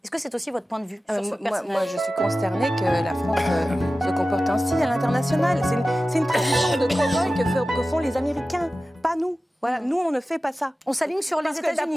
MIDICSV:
0, 0, Header, 1, 5, 480
1, 0, Start_track
1, 0, Key_signature, 3, "major"
1, 0, Tempo, 456969
1, 394, Time_signature, 4, 2, 24, 8
1, 11406, End_track
2, 0, Start_track
2, 0, Title_t, "Steel pan"
2, 0, Program_c, 0, 114
2, 1833, Note_on_c, 0, 73, 70
2, 2072, Note_on_c, 0, 76, 79
2, 2080, Note_off_c, 0, 73, 0
2, 2180, Note_off_c, 0, 76, 0
2, 2289, Note_on_c, 0, 76, 90
2, 2762, Note_on_c, 0, 81, 92
2, 2795, Note_off_c, 0, 76, 0
2, 2999, Note_off_c, 0, 81, 0
2, 3014, Note_on_c, 0, 80, 89
2, 3469, Note_off_c, 0, 80, 0
2, 3499, Note_on_c, 0, 80, 90
2, 4185, Note_off_c, 0, 80, 0
2, 4212, Note_on_c, 0, 78, 85
2, 4289, Note_off_c, 0, 78, 0
2, 4302, Note_on_c, 0, 78, 62
2, 4361, Note_off_c, 0, 78, 0
2, 4374, Note_on_c, 0, 78, 71
2, 4432, Note_off_c, 0, 78, 0
2, 4444, Note_on_c, 0, 78, 66
2, 4508, Note_off_c, 0, 78, 0
2, 4521, Note_on_c, 0, 78, 64
2, 4590, Note_off_c, 0, 78, 0
2, 4602, Note_on_c, 0, 78, 64
2, 4673, Note_off_c, 0, 78, 0
2, 4686, Note_on_c, 0, 78, 72
2, 4752, Note_off_c, 0, 78, 0
2, 4764, Note_on_c, 0, 78, 62
2, 4852, Note_off_c, 0, 78, 0
2, 4950, Note_on_c, 0, 76, 70
2, 5400, Note_off_c, 0, 76, 0
2, 5663, Note_on_c, 0, 73, 73
2, 5898, Note_on_c, 0, 78, 81
2, 5918, Note_off_c, 0, 73, 0
2, 6130, Note_off_c, 0, 78, 0
2, 6143, Note_on_c, 0, 78, 87
2, 6616, Note_on_c, 0, 83, 93
2, 6645, Note_off_c, 0, 78, 0
2, 6853, Note_on_c, 0, 81, 97
2, 6875, Note_off_c, 0, 83, 0
2, 7331, Note_off_c, 0, 81, 0
2, 7344, Note_on_c, 0, 81, 90
2, 7416, Note_off_c, 0, 81, 0
2, 7429, Note_on_c, 0, 81, 67
2, 7499, Note_off_c, 0, 81, 0
2, 7512, Note_on_c, 0, 81, 71
2, 7579, Note_off_c, 0, 81, 0
2, 7591, Note_on_c, 0, 81, 60
2, 7659, Note_off_c, 0, 81, 0
2, 7672, Note_on_c, 0, 81, 64
2, 7745, Note_off_c, 0, 81, 0
2, 7758, Note_on_c, 0, 81, 62
2, 7825, Note_off_c, 0, 81, 0
2, 7837, Note_on_c, 0, 81, 72
2, 7895, Note_off_c, 0, 81, 0
2, 7907, Note_on_c, 0, 81, 66
2, 7995, Note_off_c, 0, 81, 0
2, 8077, Note_on_c, 0, 83, 92
2, 8793, Note_on_c, 0, 80, 74
2, 8820, Note_off_c, 0, 83, 0
2, 9242, Note_off_c, 0, 80, 0
2, 11406, End_track
3, 0, Start_track
3, 0, Title_t, "Ukulele"
3, 0, Program_c, 1, 24
3, 2298, Note_on_c, 1, 61, 62
3, 2304, Note_on_c, 1, 64, 55
3, 2308, Note_on_c, 1, 69, 68
3, 2523, Note_off_c, 1, 61, 0
3, 2524, Note_off_c, 1, 69, 0
3, 2525, Note_off_c, 1, 64, 0
3, 2665, Note_on_c, 1, 69, 69
3, 2672, Note_on_c, 1, 61, 60
3, 2673, Note_on_c, 1, 64, 53
3, 2887, Note_off_c, 1, 61, 0
3, 2888, Note_off_c, 1, 69, 0
3, 2889, Note_off_c, 1, 64, 0
3, 3013, Note_on_c, 1, 61, 60
3, 3020, Note_on_c, 1, 69, 63
3, 3021, Note_on_c, 1, 64, 50
3, 3173, Note_off_c, 1, 61, 0
3, 3174, Note_off_c, 1, 64, 0
3, 3176, Note_off_c, 1, 69, 0
3, 3258, Note_on_c, 1, 61, 57
3, 3263, Note_on_c, 1, 64, 52
3, 3269, Note_on_c, 1, 69, 57
3, 3484, Note_off_c, 1, 61, 0
3, 3484, Note_off_c, 1, 64, 0
3, 3485, Note_off_c, 1, 69, 0
3, 3632, Note_on_c, 1, 69, 73
3, 3634, Note_on_c, 1, 64, 49
3, 3638, Note_on_c, 1, 61, 54
3, 3851, Note_off_c, 1, 61, 0
3, 3851, Note_off_c, 1, 64, 0
3, 3852, Note_off_c, 1, 69, 0
3, 4000, Note_on_c, 1, 61, 63
3, 4002, Note_on_c, 1, 69, 62
3, 4008, Note_on_c, 1, 64, 59
3, 4146, Note_off_c, 1, 61, 0
3, 4146, Note_off_c, 1, 69, 0
3, 4150, Note_off_c, 1, 64, 0
3, 4243, Note_on_c, 1, 61, 59
3, 4243, Note_on_c, 1, 66, 57
3, 4247, Note_on_c, 1, 70, 52
3, 4455, Note_off_c, 1, 66, 0
3, 4455, Note_off_c, 1, 70, 0
3, 4457, Note_off_c, 1, 61, 0
3, 4597, Note_on_c, 1, 61, 64
3, 4602, Note_on_c, 1, 70, 66
3, 4604, Note_on_c, 1, 66, 59
3, 4815, Note_off_c, 1, 61, 0
3, 4815, Note_off_c, 1, 70, 0
3, 4817, Note_off_c, 1, 66, 0
3, 4937, Note_on_c, 1, 73, 68
3, 4942, Note_on_c, 1, 61, 59
3, 4951, Note_on_c, 1, 66, 51
3, 5096, Note_off_c, 1, 73, 0
3, 5100, Note_off_c, 1, 61, 0
3, 5100, Note_off_c, 1, 66, 0
3, 5192, Note_on_c, 1, 61, 66
3, 5196, Note_on_c, 1, 66, 57
3, 5204, Note_on_c, 1, 73, 66
3, 5413, Note_off_c, 1, 61, 0
3, 5413, Note_off_c, 1, 66, 0
3, 5413, Note_off_c, 1, 73, 0
3, 5554, Note_on_c, 1, 61, 60
3, 5562, Note_on_c, 1, 66, 53
3, 5567, Note_on_c, 1, 68, 73
3, 5775, Note_off_c, 1, 61, 0
3, 5775, Note_off_c, 1, 66, 0
3, 5780, Note_off_c, 1, 68, 0
3, 5911, Note_on_c, 1, 73, 76
3, 5916, Note_on_c, 1, 66, 55
3, 5922, Note_on_c, 1, 61, 55
3, 6064, Note_off_c, 1, 73, 0
3, 6065, Note_off_c, 1, 61, 0
3, 6065, Note_off_c, 1, 66, 0
3, 6160, Note_on_c, 1, 63, 64
3, 6164, Note_on_c, 1, 66, 53
3, 6165, Note_on_c, 1, 71, 70
3, 6377, Note_off_c, 1, 66, 0
3, 6378, Note_off_c, 1, 63, 0
3, 6379, Note_off_c, 1, 71, 0
3, 6526, Note_on_c, 1, 73, 75
3, 6533, Note_on_c, 1, 66, 56
3, 6538, Note_on_c, 1, 63, 55
3, 6742, Note_off_c, 1, 66, 0
3, 6743, Note_off_c, 1, 63, 0
3, 6743, Note_off_c, 1, 73, 0
3, 6866, Note_on_c, 1, 71, 70
3, 6870, Note_on_c, 1, 66, 52
3, 6878, Note_on_c, 1, 63, 54
3, 7022, Note_off_c, 1, 66, 0
3, 7023, Note_off_c, 1, 71, 0
3, 7024, Note_off_c, 1, 63, 0
3, 7105, Note_on_c, 1, 63, 64
3, 7112, Note_on_c, 1, 66, 54
3, 7117, Note_on_c, 1, 71, 63
3, 7331, Note_off_c, 1, 63, 0
3, 7332, Note_off_c, 1, 66, 0
3, 7332, Note_off_c, 1, 71, 0
3, 7477, Note_on_c, 1, 66, 56
3, 7482, Note_on_c, 1, 71, 56
3, 7483, Note_on_c, 1, 63, 62
3, 7697, Note_off_c, 1, 71, 0
3, 7698, Note_off_c, 1, 66, 0
3, 7699, Note_off_c, 1, 63, 0
3, 7816, Note_on_c, 1, 63, 61
3, 7816, Note_on_c, 1, 66, 48
3, 7825, Note_on_c, 1, 68, 70
3, 7976, Note_off_c, 1, 66, 0
3, 7978, Note_off_c, 1, 63, 0
3, 7982, Note_off_c, 1, 68, 0
3, 8067, Note_on_c, 1, 64, 65
3, 8071, Note_on_c, 1, 69, 56
3, 8072, Note_on_c, 1, 71, 68
3, 8290, Note_off_c, 1, 69, 0
3, 8292, Note_off_c, 1, 64, 0
3, 8293, Note_off_c, 1, 71, 0
3, 8430, Note_on_c, 1, 71, 75
3, 8437, Note_on_c, 1, 69, 59
3, 8438, Note_on_c, 1, 64, 68
3, 8654, Note_off_c, 1, 69, 0
3, 8654, Note_off_c, 1, 71, 0
3, 8656, Note_off_c, 1, 64, 0
3, 8780, Note_on_c, 1, 64, 63
3, 8787, Note_on_c, 1, 71, 71
3, 8788, Note_on_c, 1, 69, 46
3, 8940, Note_off_c, 1, 64, 0
3, 8941, Note_off_c, 1, 69, 0
3, 8942, Note_off_c, 1, 71, 0
3, 9032, Note_on_c, 1, 71, 62
3, 9036, Note_on_c, 1, 64, 54
3, 9042, Note_on_c, 1, 68, 61
3, 9253, Note_off_c, 1, 64, 0
3, 9253, Note_off_c, 1, 71, 0
3, 9257, Note_off_c, 1, 68, 0
3, 9396, Note_on_c, 1, 64, 69
3, 9396, Note_on_c, 1, 71, 78
3, 9402, Note_on_c, 1, 68, 62
3, 9614, Note_off_c, 1, 64, 0
3, 9616, Note_off_c, 1, 71, 0
3, 9618, Note_off_c, 1, 68, 0
3, 9746, Note_on_c, 1, 71, 87
3, 9751, Note_on_c, 1, 68, 60
3, 9754, Note_on_c, 1, 64, 74
3, 9902, Note_off_c, 1, 68, 0
3, 9902, Note_off_c, 1, 71, 0
3, 9905, Note_off_c, 1, 64, 0
3, 11406, End_track
4, 0, Start_track
4, 0, Title_t, "Bass clarinet"
4, 0, Program_c, 2, 71
4, 2326, Note_on_c, 2, 45, 78
4, 2772, Note_off_c, 2, 45, 0
4, 2797, Note_on_c, 2, 45, 84
4, 3271, Note_on_c, 2, 40, 79
4, 3287, Note_off_c, 2, 45, 0
4, 4241, Note_on_c, 2, 42, 85
4, 4257, Note_off_c, 2, 40, 0
4, 4691, Note_off_c, 2, 42, 0
4, 4726, Note_on_c, 2, 42, 79
4, 5199, Note_on_c, 2, 49, 83
4, 5214, Note_off_c, 2, 42, 0
4, 6166, Note_on_c, 2, 47, 82
4, 6182, Note_off_c, 2, 49, 0
4, 6615, Note_off_c, 2, 47, 0
4, 6654, Note_on_c, 2, 47, 82
4, 7128, Note_on_c, 2, 42, 82
4, 7144, Note_off_c, 2, 47, 0
4, 7802, Note_off_c, 2, 42, 0
4, 8079, Note_on_c, 2, 40, 85
4, 8532, Note_off_c, 2, 40, 0
4, 8556, Note_on_c, 2, 40, 77
4, 9010, Note_off_c, 2, 40, 0
4, 9043, Note_on_c, 2, 40, 83
4, 9958, Note_off_c, 2, 40, 0
4, 11406, End_track
5, 0, Start_track
5, 0, Title_t, "Drums"
5, 3038, Note_on_c, 9, 64, 60
5, 3143, Note_off_c, 9, 64, 0
5, 3399, Note_on_c, 9, 63, 54
5, 3504, Note_off_c, 9, 63, 0
5, 3644, Note_on_c, 9, 63, 65
5, 3750, Note_off_c, 9, 63, 0
5, 3883, Note_on_c, 9, 63, 55
5, 3988, Note_off_c, 9, 63, 0
5, 3996, Note_on_c, 9, 63, 57
5, 3996, Note_on_c, 9, 64, 61
5, 4101, Note_off_c, 9, 63, 0
5, 4101, Note_off_c, 9, 64, 0
5, 4961, Note_on_c, 9, 64, 59
5, 5066, Note_off_c, 9, 64, 0
5, 5337, Note_on_c, 9, 63, 58
5, 5442, Note_off_c, 9, 63, 0
5, 5570, Note_on_c, 9, 63, 61
5, 5675, Note_off_c, 9, 63, 0
5, 5808, Note_on_c, 9, 63, 52
5, 5913, Note_off_c, 9, 63, 0
5, 5920, Note_on_c, 9, 63, 57
5, 5920, Note_on_c, 9, 64, 62
5, 6025, Note_off_c, 9, 63, 0
5, 6025, Note_off_c, 9, 64, 0
5, 6881, Note_on_c, 9, 64, 60
5, 6986, Note_off_c, 9, 64, 0
5, 7255, Note_on_c, 9, 63, 66
5, 7360, Note_off_c, 9, 63, 0
5, 7482, Note_on_c, 9, 63, 69
5, 7587, Note_off_c, 9, 63, 0
5, 7723, Note_on_c, 9, 63, 63
5, 7829, Note_off_c, 9, 63, 0
5, 7835, Note_on_c, 9, 63, 67
5, 7835, Note_on_c, 9, 64, 71
5, 7940, Note_off_c, 9, 63, 0
5, 7940, Note_off_c, 9, 64, 0
5, 8798, Note_on_c, 9, 64, 66
5, 8903, Note_off_c, 9, 64, 0
5, 9043, Note_on_c, 9, 63, 62
5, 9148, Note_off_c, 9, 63, 0
5, 9165, Note_on_c, 9, 63, 59
5, 9165, Note_on_c, 9, 64, 55
5, 9270, Note_off_c, 9, 63, 0
5, 9270, Note_off_c, 9, 64, 0
5, 9402, Note_on_c, 9, 63, 69
5, 9507, Note_off_c, 9, 63, 0
5, 9752, Note_on_c, 9, 63, 59
5, 9752, Note_on_c, 9, 64, 66
5, 9857, Note_off_c, 9, 63, 0
5, 9857, Note_off_c, 9, 64, 0
5, 11406, End_track
0, 0, End_of_file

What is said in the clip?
Est-ce que c'est aussi votre point de vue sur euh, moi, je suis consternée que la France euh, se comporte ainsi à l'international. C'est une, tradition de cow-boy que, que font les Américains, pas nous. Voilà, mm. nous, on ne fait pas ça. On s'aligne sur les États-Unis.